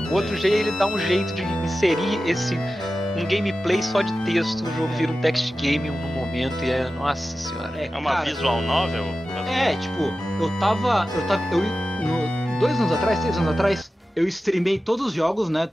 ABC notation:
X:1
M:3/4
L:1/16
Q:1/4=65
K:Em
V:1 name="Violin"
e'6 a2 b2 g e | d2 e2 f a g b a2 f ^d | e8 z4 | e4 f2 g2 b4 |
a2 g2 f2 a4 g2 |]
V:2 name="Harpsichord"
z4 [EB]4 [A,^DB]4 | [EB]4 [Ec]4 [^DB]4 | z4 [EB]4 [EB]4 | [EB]12 |
[B,^DB]8 [B,EB]4 |]
V:3 name="Harpsichord" clef=bass
E,,2 F,,2 G,,2 E,,2 F,,2 B,,2 | G,,4 A,,4 B,,4 | E,,12 | E,,4 F,,4 G,,4 |
F,,4 B,,4 E,,4 |]
V:4 name="Cello" clef=bass
E,,2 F,,2 G,,2 E,,2 F,,2 B,,2 | G,,4 A,,4 B,,4 | E,,12 | E,,4 F,,4 G,,4 |
F,,4 B,,4 E,,4 |]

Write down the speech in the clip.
O outro É. jeito, ele dá um jeito de inserir esse... Um gameplay só de texto, o jogo É. vira um text game no momento e é... Nossa senhora. É uma cara, visual novel? É, tipo, eu tava. Eu tava. Eu, no, dois anos atrás, três anos atrás, eu streamei todos os jogos, né?